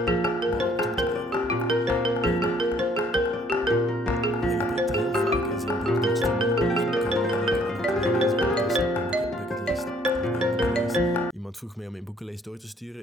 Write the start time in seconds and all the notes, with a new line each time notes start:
Already playing: A#2 A#3 A#4 D5 F5
0.07 F3 G#4, calabash thump
0.24 G#4 D5, calabash click
0.42 A#4
0.53 calabash thump, calabash click
0.60 F4 C5, calabash click
0.79 G#4 C5, calabash click
0.97 C4 A#4, calabash thump
1.07 calabash click
1.15 D5
1.32 G4 D5, calabash click
1.43 calabash thump, calabash click
1.50 A#2 F4, calabash click
1.61 calabash click
1.70 A#4
1.87 A#3 C5, calabash thump, calabash click
2.05 A#4, calabash click
2.16 calabash click
2.24 F3 G#4, calabash thump
2.42 G#4 D5, calabash click
2.60 A#4
2.72 calabash thump, calabash click
2.79 F4 C5, calabash click
2.96 G#4 C5, calabash click
3.14 C4 A#4, calabash thump
3.26 calabash click
3.33 D5
3.50 G4 D5, calabash click
3.63 calabash thump, calabash click
3.67 A#2 A#4
3.72 calabash click
3.88 A#4
4.06 A#3, calabash thump, calabash click
4.24 G#4, calabash click
4.34 calabash click
4.42 F3, calabash thump
4.61 D5, calabash click
4.78 C5
4.89 calabash thump, calabash click
4.94 F4 G#4, calabash click
5.14 G4 C5, calabash click
5.27 G4
5.32 C4 F4, calabash thump
5.43 calabash click
5.51 D5
5.68 G#4 D5, calabash click
5.80 calabash thump, calabash click
5.86 A#2 G4, calabash click
5.97 calabash click
6.04 A#4
6.22 A#3 C5, calabash thump, calabash click
6.41 A#4, calabash click
6.52 calabash click
6.58 F3 G#4, calabash thump
6.70 G5
6.76 G#4 F5
6.88 D#5
6.93 A#4 D5
7.05 C5, calabash thump, calabash click
7.12 C5
7.16 F4 A#4
7.24 C5, calabash click
7.29 A#4, calabash click
7.33 D5
7.42 D#5
7.48 C4 A#4 D5
7.53 calabash thump, calabash click
7.60 D#5, calabash click
7.69 F5
7.79 F4
7.84 G4 D5
7.89 calabash click
7.96 G#4, calabash thump
8.03 A#2 F4 C5
8.14 G4, calabash click
8.21 G#4 C5
8.31 F4, calabash click
8.39 A#3 G4 A#4
8.43 calabash thump, calabash click
8.50 G#4
8.57 G4 D5
8.69 F4 D5, calabash click
8.76 F3 C5, calabash thump
8.96 C5, calabash click
9.13 D#5
9.24 calabash thump
9.32 F4, calabash click
9.51 C5
9.67 C4 D5, calabash thump
9.79 calabash click
9.87 D5
10.05 C5 D5, calabash click
10.15 calabash thump
10.23 A#2, calabash click
10.35 calabash click
10.41 A#4 C5
10.59 A#3 A#4, calabash thump, calabash click
10.76 D5
10.81 calabash click
10.90 calabash click
10.95 F3 C5
10.99 calabash thump
11.14 D5, calabash click